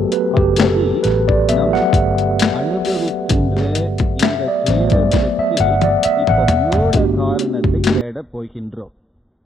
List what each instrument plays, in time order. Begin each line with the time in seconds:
Already playing: tine electric piano F#3 A3 B3 F#4 G4 G#4 A4
0.12 tine electric piano B4, closed hi-hat
0.37 fingered electric bass F#1, tine electric piano G4, kick
0.56 tine electric piano A4, finger snap, snare, closed hi-hat
1.03 fingered electric bass A1, tine electric piano B4, snare, closed hi-hat
1.28 tine electric piano D5, kick
1.49 tine electric piano F#3 A3 B3 E5, closed hi-hat
1.73 tine electric piano F#5, snare
1.93 fingered electric bass G1, kick, closed hi-hat
2.18 closed hi-hat
2.39 finger snap, snare, closed hi-hat
2.85 open hi-hat
3.08 closed hi-hat
3.29 fingered electric bass G1, kick, closed hi-hat
3.57 snare
3.75 closed hi-hat
3.98 kick, closed hi-hat
4.19 tine electric piano E5, finger snap, snare, closed hi-hat
4.48 tine electric piano D5
4.66 fingered electric bass A1, tine electric piano F#3 A3 B3 C5, snare, closed hi-hat
4.90 fingered electric bass G2, tine electric piano D5, kick, closed hi-hat
5.12 kick, snare, closed hi-hat
5.38 tine electric piano E5, muted fingered electric bass stroke
5.57 fingered electric bass G1, tine electric piano F#5, closed hi-hat
5.81 tine electric piano D5, closed hi-hat, high tom
6.03 tine electric piano E5, muted fingered electric bass stroke, closed hi-hat
6.27 fingered electric bass A1, tine electric piano F#5, mid tom
6.48 closed hi-hat, floor tom
6.72 fingered electric bass F#1, closed hi-hat, floor tom
6.93 fingered electric bass G1, tine electric piano A3 B3 D4 F#4, kick, closed hi-hat
6.97 tine electric piano G4
7.39 closed hi-hat
7.64 fingered electric bass F#1, kick
7.84 tine electric piano A3 A#3 D4 F#4, finger snap, snare, closed hi-hat
7.88 tine electric piano G4
7.92 tine electric piano B3